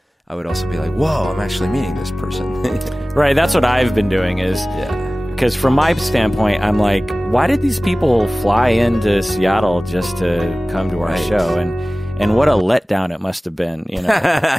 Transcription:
0.49 F#1 F#2 F#4
1.23 F#3 F4 A#4
1.60 C#4 F#4
1.96 C#3 F#4
2.33 F#4 A#4
2.69 F#1 F#2 D#4
3.43 G#3 C#4 A#4
3.79 B3 D#4
4.17 F#2 D#4
4.53 D#4 G#4
4.89 F#1 F#2 F#4
5.63 F#3 F4 G#4
5.81 B4
5.99 D#4 F#4
6.36 F#2 F#4
6.72 F#4 C#5
7.09 F#1 F#2 F#4
7.83 F#3 F4 B4
8.19 D#4 F#4
8.56 F#2 F#4
8.92 F#4 C#5
9.29 F#1 F#2 F#4
10.01 F#3 F4 B4
10.39 D#4 F#4
10.76 F#2 F#4
11.12 F#4 B4
11.48 F#1 F#2 F#4
12.21 F#3 F4 B4

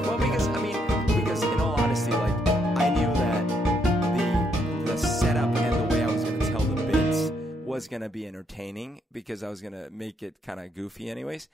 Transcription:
Already playing: G2 G3 A#3 D#4 C5
0.04 D#4 A#4 C5 D#5, cross-stick, closed hi-hat
0.18 C3 G3 A#3 D#4 A#4 C5 D#5, kick, cross-stick
0.39 C3 G3 A#3 D#4 A#4 C5 D#5, kick, closed hi-hat
0.57 cross-stick, closed hi-hat
0.72 D#4 G4 A#4 C5 D#5, closed hi-hat
0.89 G3 A#3 D#4 G4 A#4 C5 D#5, kick, cross-stick, closed hi-hat
1.08 G2 A2 G#4, kick, closed hi-hat
1.26 A#4 C5 D#5, cross-stick
1.41 G3 A#3 D#4 A#4 C5 D#5, cross-stick, closed hi-hat
1.58 A#4 C5 D#5, kick, closed hi-hat
1.77 A#2 F3 G#3 D4 A#4 D5 G#5, kick, cross-stick, closed hi-hat
1.95 closed hi-hat
2.11 F3 G#3 D4 A#4 D5 G#5, cross-stick, closed hi-hat
2.27 kick, closed hi-hat
2.46 F3 D4 A#4 D5 D#5 G#5, kick, cross-stick, closed hi-hat
2.64 F3 G#3 D4 A#4 D5 G#5
2.79 D4 A#4 D5 F5 G#5, cross-stick, closed hi-hat
2.95 A#2 F3 G#3 D4 A#4 D5 G#5, kick, cross-stick
3.14 A#2 F3 G#3 D4 A#4 D5 G#5, kick, closed hi-hat
3.33 cross-stick
3.48 F3 G#3 D4 A#4 D5 G#5, closed hi-hat
3.65 D4 A#4 D5 G#5, kick, cross-stick
3.84 F2 F3 G#3 D4 F4, kick, closed hi-hat
4.02 A#4 D5 G#5, cross-stick, closed hi-hat
4.17 D4 G4 A#4 D5 G#5, cross-stick, closed hi-hat
4.33 A#4 D5 G#5, kick
4.53 D#3 G3 A#3 D4 D#4 G4 D5 D#5, kick, cross-stick, closed hi-hat
4.71 G3 A#3 D4
4.86 G3 A#3 G4 D5 D#5, cross-stick, closed hi-hat
5.03 F4, kick, closed hi-hat
5.21 A#2 D4 G4 D5 D#5, kick, cross-stick, closed hi-hat
5.37 G3 A#3 D4 G4 D5 D#5
5.54 D4 F4 G4 D5 D#5, cross-stick, closed hi-hat
5.70 D#3 G3 A#3 D4 G4 D5 D#5, kick, cross-stick
5.90 A#2 D#3 G3 A#3 D#4 G4 D5 D#5, kick, closed hi-hat
6.08 cross-stick, closed hi-hat
6.23 D4 G4 D5 D#5, closed hi-hat
6.40 D4 G4 D5 D#5, kick, cross-stick, closed hi-hat
6.59 A#2 C3 G3 A#3 C4, kick, closed hi-hat
6.77 G4 D5 D#5, cross-stick
6.93 D#3 G3 A#3 D4 D#4 G4 D5 D#5, kick, crash

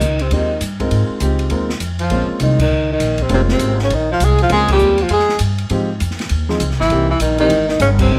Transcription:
Already playing: D#3 D#4
0.01 C#2, hi-hat pedal
0.19 C3 C4, ride
0.31 D#2 D#3 G#3 C4 D#4 F4 G4, kick, ride
0.61 G2, kick, hi-hat pedal, ride
0.80 G#3 C4 D#4 F4 A#4, kick, ride
0.91 G#2, kick, ride
1.09 muted upright bass stroke
1.20 C#2 G#3 C4 D#4 F4 G4, kick, hi-hat pedal, ride
1.39 ride
1.50 D#2 G#3 C4 D#4 F4 A#4, kick, ride
1.70 snare
1.80 F2, kick, hi-hat pedal, ride
1.99 F3 F4, ride
2.10 A#1 G#3 A#3 C4 C#4 F4, kick, ride
2.28 muted upright bass stroke
2.40 C2 D#3 D#4, kick, hi-hat pedal, ride
2.59 D#3 D#4, kick, crash
2.70 C#2
2.92 D#3 D#4
3.00 A#1, kick, hi-hat pedal, ride
3.18 kick, ride
3.22 C3 C4
3.29 F1 C3 G#3 A#3 C4 C#4 F4, ride
3.34 C4
3.49 C4, snare
3.53 C3
3.59 G#1, kick, hi-hat pedal, ride
3.79 C#3, snare
3.84 C#4
3.90 A#1 D#3 D#4, kick, ride
4.11 F3 F4
4.20 C2 G#3, kick, hi-hat pedal, ride
4.24 G#4
4.38 F3, ride
4.43 F4
4.49 C#2 G#3 A#3 C4 C#4 F4 G#4, kick, ride
4.68 G3, kick, crash
4.72 G4
4.79 D#2, hi-hat pedal
4.98 F3, ride
5.03 F4
5.09 F2 G#3, kick, ride
5.13 G#4
5.19 snare
5.29 snare
5.39 G2, kick, hi-hat pedal, ride
5.58 ride
5.70 G#2 F3 G#3 C4 D#4 G4, kick, ride
6.00 F2, kick, hi-hat pedal, ride
6.11 snare
6.19 snare, ride
6.29 D#2, kick, ride
6.49 F3 G#3 C4 D#4 G#4, snare
6.60 C#2, kick, hi-hat pedal, ride
6.69 C2, snare
6.79 G#1 E3 E4, snare
6.90 C2 E3 A#3 C4 D#4 G4, kick, ride
7.09 E3 E4
7.20 A#1 D#3 D#4, kick, hi-hat pedal, ride
7.38 D#3 E3 A#3 C4 D#4 G4, ride
7.49 G#1, kick, ride
7.68 D#3 D#4, snare
7.80 G1 C#3 C#4, kick, hi-hat pedal, ride
7.98 C3 C4, kick, crash
8.10 C2 E3 A#3 C4 D#4 G4

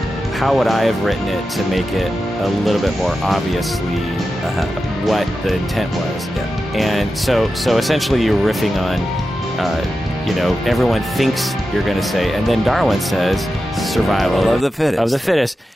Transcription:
Already playing: D#3 G3 A#3 D#4 G4 A#4
0.01 D#2 G3 G4 A4 A#4, kick
0.05 D#3 A#3
0.23 C2 A#3 D#4 G4, kick, open hi-hat
0.47 D#2
0.56 G4
0.68 A#2 A#3 D#4 G4, snare, open hi-hat
0.89 D#2 F4
1.11 A#1 A#2 F3 A#3 D4 F4 A#4, kick, open hi-hat
1.34 A#1
1.55 A#1 A#3 D4 G4, snare, open hi-hat
1.77 A#1 A#2 F3 A#3 D4 F4 A#4, kick
1.97 A#1 A#3 D4 F4, kick, open hi-hat
2.21 A#1
2.42 A#1 A#3 D4 F4, snare
2.65 D2, snare
2.77 snare
2.86 D#2 D#3 A#3 D#4 G4, kick, crash
3.08 D#2 A#3 D#4 G4, kick
3.30 D#2 D#3 A#3 D#4 G4, snare, crash
3.52 D#3 F4, kick
3.74 F1 F3 G3 C4 F4 G4, kick, crash
3.96 A#1 G3 C4 G4 A4, kick
4.18 C2 F3 G3 C4 F4 G4, snare, crash
4.40 F1 G3 C4 G4
4.61 D2 D3 A3 D4 F4 A4, kick, crash
4.84 D2 A3 D4 D#4 F4, kick
5.05 D2 D3 A3 D4 F4 A4, snare, crash
5.28 D2 D4, kick
5.48 F1 F3 G3 C4 F4 G4, kick, crash
5.70 F1 G3 C4 F4, kick
5.92 F1 F3 G3 C4 F4 A#4, snare, crash
6.15 F2 G3 C4 F4
6.36 D#2 D#3 A#3 D#4 G4, kick, crash
6.57 D#2 A#3 D#4 G4, kick
6.79 D#2 D#3 A#3 D#4 G4, snare, crash
7.01 D#2, kick
7.22 F1 F3 G3 C4 F4 G4 A4, kick, crash
7.45 A#1 G3 C4 F4, kick
7.65 C2 F3 G3 C4 F4 G4, snare, crash
7.89 F1 G3 C4 F4
8.09 D2 D3 A3 D4 F4 A4, kick, crash
8.32 D2 A3 D4 F4, kick
8.53 D2 D3 A3 D4 D#4 F4 G4, snare, crash
8.76 D2 F4, kick
8.97 F1 F3 G3 C4 F4 G4 A#4, kick, crash
9.19 F1 G3 C4 G4 C5, kick
9.41 F1 F3 G3 C4 F4 G4, snare
9.63 F2 G3 C4 G4, snare
9.74 floor tom
9.84 D#2 D#3 A#3 D#4 G4, kick, crash
10.06 D#2 A#3 D#4 G4, kick
10.26 D#2 D#3 A#3 D#4 G4, snare, crash
10.49 D#2 A#3 D#4 F4 G4, kick
10.71 F1 F3 G3 C4 F4 G4, kick, crash
10.93 A#1 F3 G3 C4 F4 G4 A4, kick
11.15 C2 F3 G3 C4 F4 G4, snare, crash
11.37 C2 G3 C4 F4 G4
11.59 D2 D3 A3 D4 F4 A4, kick, crash
11.80 D2 A3 D4 D#4 F4, kick
12.02 D2 D3 A3 D4 F4 C5, snare, crash
12.24 G2 A3 D4 F4, kick
12.45 F1 F3 G3 C4 F4 G4, kick, crash
12.67 F1 F3 G3 C4 G4, kick
12.88 F1 F3 G3 C4 F4 G4, snare, crash
13.11 F2 G3 C4 F4 G4
13.32 D#2 D#3 A#3 D#4 G4, kick, crash
13.36 C4 F4
13.54 D#2 A#3 D#4 G4, kick
13.76 D#2 D#3 A#3 D#4 G4, snare, crash
13.98 D#2 A#3 D#4 F4 G4, kick
14.19 F1 F3 G3 C4 F4 G4, kick, crash
14.41 A#1 G3 C4 G4 A4, kick
14.45 F3

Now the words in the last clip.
how would I have written it to make it a little bit more obviously what the intent was? Uh-huh. Yeah. And so so essentially, you were riffing on. Uh, you know, everyone thinks you're going to say, and then Darwin says, "Survival, Survival of the fittest." Of the fittest.